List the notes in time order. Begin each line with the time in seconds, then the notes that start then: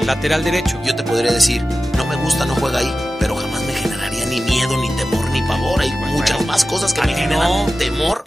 Already playing: D4 F4 A4 D5 F5
0.02 G1 A3, snare, hi-hat pedal
0.41 F4, snare
0.45 A5
0.65 A1 A2 G5, kick, snare
0.86 E5
1.05 D4 F4 A4 D5 F5 G5, snare
1.28 B1 A3 F5, snare, hi-hat pedal
1.70 F4, snare
1.82 snare
1.92 C2 C3 E3 G3 E4 G4 C5 E5 A5, kick, snare
1.97 C4 E4
2.34 E4, snare
2.46 snare
2.57 E3 A4 D5 F5 G5, snare, hi-hat pedal
2.80 G4 C5 E5
2.97 C4, snare
3.21 G1 G2 G5, kick, snare
3.60 G3, snare
3.85 E3 E5, snare, hi-hat pedal
4.24 C4, snare
4.36 snare
4.47 C2 C3 C4 E4 G4 C5 E5 C6, kick, snare
4.88 E4 B5, snare
5.12 F1 E3 A5, snare, hi-hat pedal
5.53 C4, snare
5.76 G1 G2 A5, kick, snare
6.16 G3, snare
6.40 A1 E3, snare, hi-hat pedal
6.44 G5
6.80 C4, snare
7.03 A#1 A#2 D4 F4 G4 A#4 C5 D5 E5, kick, snare
7.07 F5
7.30 F4 A#4 D5
7.44 F4, snare
7.56 snare
7.67 D3 E5, snare, hi-hat pedal
8.07 D4, snare